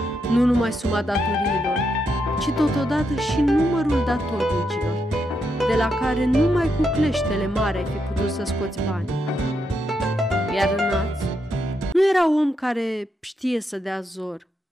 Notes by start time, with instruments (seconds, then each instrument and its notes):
Already playing: upright bass E2, steel-string acoustic guitar D3 A3 C4 F#4 A4, pedal steel guitar C6
0.13 muted upright bass stroke
0.23 upright bass D2, steel-string acoustic guitar D3 A3 C4 F#4 A4
0.54 upright bass G2, steel-string acoustic guitar D3 F3 B3 D4 G4, honky-tonk piano G3 B3 D4 F4 G4
0.73 muted upright bass stroke
0.83 upright bass F2, steel-string acoustic guitar D3 F3 B3 D4 G4
1.15 upright bass E2, steel-string acoustic guitar D3 F3 B3 D4 G4, pedal steel guitar A5
1.34 pedal steel guitar G5
1.45 upright bass D2, steel-string acoustic guitar D3 F3 B3 D4 G4, pedal steel guitar A5
1.64 honky-tonk piano G3 B3 C4 E4 G4, pedal steel guitar G5, muted upright bass stroke
1.76 upright bass C2, steel-string acoustic guitar C3 G3 B3 E4 G4, pedal steel guitar A5
1.95 pedal steel guitar A5
2.06 upright bass B1, steel-string acoustic guitar C3 G3 B3 E4 G4, pedal steel guitar C6
2.26 honky-tonk piano G3 B3 C4 E4 G4
2.37 upright bass A1, steel-string acoustic guitar C3 G3 B3 E4 G4
2.56 honky-tonk piano G3 B3 C4 E4 A4
2.67 upright bass G1, steel-string acoustic guitar C3 G3 B3 E4 G4
2.98 upright bass C2, steel-string acoustic guitar C3 G3 B3 E4 G4
3.18 hollow-body jazz guitar A4
3.28 upright bass B1, steel-string acoustic guitar C3 G3 B3 E4 G4
3.48 hollow-body jazz guitar G4
3.58 upright bass C2, steel-string acoustic guitar C3 G3 B3 E4 G4
3.89 upright bass D2, steel-string acoustic guitar C3 G3 B3 E4 G4, hollow-body jazz guitar B4
4.07 honky-tonk piano G#3 B3 D4 E4 G#4
4.19 upright bass E2, steel-string acoustic guitar E3 B3 D4 G#4
4.40 hollow-body jazz guitar B4
4.49 upright bass G2, steel-string acoustic guitar E3 B3 D4 G#4
4.70 hollow-body jazz guitar G#4
4.81 upright bass G#2, steel-string acoustic guitar E3 B3 D4 G#4
5.11 upright bass E2, steel-string acoustic guitar E3 B3 D4 G#4, hollow-body jazz guitar B4
5.29 honky-tonk piano A3 C4 D4 F#4 A4
5.41 upright bass D2, steel-string acoustic guitar D3 A3 C4 F#4 A4
5.60 hollow-body jazz guitar B4
5.72 upright bass C2, steel-string acoustic guitar D3 A3 C4 F#4 A4
5.91 hollow-body jazz guitar A4
6.02 upright bass A1, steel-string acoustic guitar D3 A3 C4 F#4 A4
6.33 upright bass G#1, steel-string acoustic guitar D3 A3 C4 F#4 A4, hollow-body jazz guitar D5
6.52 honky-tonk piano G3 B3 D4 F4 G4
6.64 upright bass G1, steel-string acoustic guitar D3 F3 B3 D4 G4
6.84 hollow-body jazz guitar E5
6.94 upright bass F1, steel-string acoustic guitar D3 F3 B3 D4 G4
7.14 hollow-body jazz guitar D5
7.24 upright bass A1, steel-string acoustic guitar D3 F3 B3 D4 G4
7.55 upright bass B1, steel-string acoustic guitar D3 F3 B3 D4 G4, hollow-body jazz guitar E5
7.75 honky-tonk piano G3 B3 C4 E4 G4
7.86 upright bass C2, steel-string acoustic guitar C3 G3 B3 E4 G4
8.16 upright bass F2, steel-string acoustic guitar C3 G3 B3 E4 G4, honky-tonk piano G3 B3 C4 E4 G4
8.47 upright bass E2, steel-string acoustic guitar C3 G3 B3 E4 G4
8.66 muted upright bass stroke
8.77 upright bass G2, steel-string acoustic guitar C3 G3 B3 E4 G4
9.08 steel-string acoustic guitar D3 A3 C4 F#4 A4, upright bass D3
9.27 honky-tonk piano F#3 A3 C4 D4 F#4
9.38 upright bass C3, steel-string acoustic guitar D3 A3 C4 F#4 A4
9.70 upright bass B2, steel-string acoustic guitar D3 A3 C4 F#4 A4
9.89 hollow-body jazz guitar A4
10.00 upright bass A2, steel-string acoustic guitar D3 A3 C4 F#4 A4, hollow-body jazz guitar C5
10.19 hollow-body jazz guitar E5
10.30 upright bass G2, steel-string acoustic guitar D3 F3 B3 D4 G4, honky-tonk piano G3 B3 D4 F4 G4, hollow-body jazz guitar F5
10.48 hollow-body jazz guitar A4, muted upright bass stroke
10.60 upright bass E2, steel-string acoustic guitar D3 F3 B3 D4 G4, hollow-body jazz guitar D5
10.79 hollow-body jazz guitar F5
10.90 upright bass D2, steel-string acoustic guitar D3 F3 B3 D4 G4, hollow-body jazz guitar E5
11.20 upright bass B1, steel-string acoustic guitar D3 F3 B3 D4 G4
11.51 upright bass C2, steel-string acoustic guitar C3 G3 B3 E4 G4
11.81 upright bass A1, steel-string acoustic guitar C3 G3 B3 E4 G4